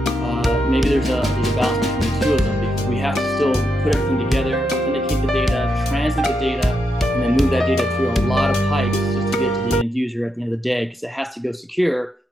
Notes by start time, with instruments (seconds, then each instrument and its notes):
Already playing: fingered electric bass C2, felt piano C3, steel-string acoustic guitar C3 A#3 D#4, grand piano A#4, ambient pad A#4 D#5 G5 C6
0.05 felt piano A#3 C4 D#4, steel-string acoustic guitar G4, cross-stick, closed hi-hat
0.44 fingered electric bass C2, steel-string acoustic guitar D#4, grand piano A#4, kick, closed hi-hat
0.82 steel-string acoustic guitar D#3, felt piano A#3 C4 D#4, kick, snare
1.04 snare
1.22 fingered electric bass G1, steel-string acoustic guitar G4, snare
1.43 snare
1.60 felt piano A#3 C4 D#4, steel-string acoustic guitar A#3, grand piano A#4, snare
1.82 snare
1.99 fingered electric bass F1, steel-string acoustic guitar D#4, snare
2.21 grand piano C5, snare
2.38 fingered electric bass G1, steel-string acoustic guitar G2, felt piano G3, ambient pad C5 F5 D6, kick, splash
2.77 steel-string acoustic guitar D4, closed hi-hat
3.15 felt piano C4 F4 G4, steel-string acoustic guitar G4, grand piano D5, cross-stick, closed hi-hat
3.54 fingered electric bass G1, steel-string acoustic guitar D4, closed hi-hat
3.92 steel-string acoustic guitar F3, felt piano C4 F4 G4, grand piano A#4, kick, closed hi-hat
4.31 fingered electric bass D2, steel-string acoustic guitar G4, kick, closed hi-hat
4.53 grand piano C5
4.70 felt piano C4 F4 G4, steel-string acoustic guitar C4, grand piano C5, cross-stick, closed hi-hat
5.09 fingered electric bass G#1, steel-string acoustic guitar D4, closed hi-hat
5.29 grand piano D5
5.48 fingered electric bass A#1, steel-string acoustic guitar A#2, felt piano A#3, ambient pad A#4 G#5, kick, closed hi-hat
5.86 steel-string acoustic guitar D4, closed hi-hat
6.18 grand piano G5
6.24 felt piano G#4 A#4 D5, steel-string acoustic guitar G#4, grand piano F5, cross-stick, closed hi-hat
6.62 fingered electric bass A#1, steel-string acoustic guitar D4, kick, closed hi-hat
7.01 steel-string acoustic guitar F3, felt piano G#4 A#4 D5, grand piano D5, kick, closed hi-hat
7.39 fingered electric bass F2, steel-string acoustic guitar G#4, kick, closed hi-hat
7.60 grand piano D#5
7.77 steel-string acoustic guitar G#3, felt piano G#4 A#4 D5, grand piano D5, cross-stick, closed hi-hat
8.16 fingered electric bass G1, steel-string acoustic guitar G2, felt piano G3, ambient pad G5, kick, closed hi-hat
8.37 grand piano D5
8.54 steel-string acoustic guitar G2, closed hi-hat
8.93 steel-string acoustic guitar D4, felt piano F4 G4 A#4, closed hi-hat
9.32 steel-string acoustic guitar G4, grand piano A#4, cross-stick, closed hi-hat
9.70 fingered electric bass G1, steel-string acoustic guitar D4, felt piano F4 G4 A#4, grand piano A#4, closed hi-hat